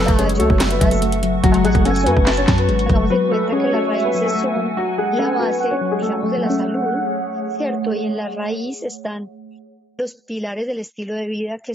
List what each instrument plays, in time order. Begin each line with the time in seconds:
Already playing: analog synth pad F#4 F#5 C#6, grand piano A4
0.00 synth pluck F#3, grand piano A3, soft synth lead B4
0.08 808-style bass F#1, kick, closed hi-hat
0.19 grand piano G#3 G#4, synth pluck C#4, soft synth lead C#5, closed hi-hat
0.29 closed hi-hat
0.39 808-style bass C#2, grand piano A3 A4, synth pluck F#4, closed hi-hat
0.50 808-style bass F#1, kick
0.60 soft synth lead E5, snare, clap, closed hi-hat
0.71 grand piano B3 B4, closed hi-hat
0.81 808-style bass F#1, synth pluck F#3, kick, closed hi-hat
0.91 grand piano A3 A4, closed hi-hat
1.02 synth pluck A3, closed hi-hat
1.12 closed hi-hat
1.23 synth pluck F#3, closed hi-hat
1.44 808-style bass F#1, synth pluck F#3, grand piano F#3 F#4, kick, closed hi-hat
1.54 closed hi-hat
1.64 808-style bass A1, synth pluck F#3, grand piano G#3 G#4, soft synth lead F#5, closed hi-hat
1.75 808-style bass F#1, kick, closed hi-hat
1.85 grand piano A3 A4, synth pluck C#4, soft synth lead G#5, closed hi-hat
1.96 closed hi-hat
2.06 808-style bass F#2, grand piano B3 B4, synth pluck F#4, closed hi-hat
2.17 808-style bass F#1, kick
2.26 soft synth lead A5, snare, clap, closed hi-hat
2.37 grand piano C#4 C#5, closed hi-hat
2.47 808-style bass F#2, synth pluck F#3, kick, snare, clap, closed hi-hat
2.58 grand piano B3 B4, closed hi-hat
2.69 808-style bass G#1, synth pluck G#3, closed hi-hat
2.79 closed hi-hat
2.89 808-style bass F#1, synth pluck F#3, kick, closed hi-hat
3.10 synth pluck F#3, grand piano B3 B4, analog synth pad F#5 G#5
3.31 synth pluck F#3, grand piano A3 A4, soft synth lead B4
3.52 grand piano G#3 G#4, synth pluck C#4, soft synth lead C#5
3.73 grand piano A3 A4, synth pluck F#4
3.94 soft synth lead E5
4.04 grand piano B3 B4
4.15 synth pluck F#3
4.25 grand piano A3 A4
4.36 synth pluck A3
4.56 synth pluck F#3
4.77 synth pluck F#3, grand piano F#3 F#4
4.98 synth pluck F#3, grand piano G#3 G#4, soft synth lead F#5
5.18 grand piano A3 A4, synth pluck C#4, soft synth lead G#5
5.39 grand piano B3 B4, synth pluck F#4
5.60 soft synth lead F#5
5.71 grand piano C#4 C#5
5.81 synth pluck F#3
5.92 grand piano G#3 G#4
6.02 synth pluck A3, grand piano A3 A4
6.23 synth pluck F#3
6.38 synth pluck F#3 G#4
6.44 grand piano A3, analog synth pad A3 G#4 C#5 F#5, synth pluck A3, soft synth lead F#5
6.50 synth pluck C#4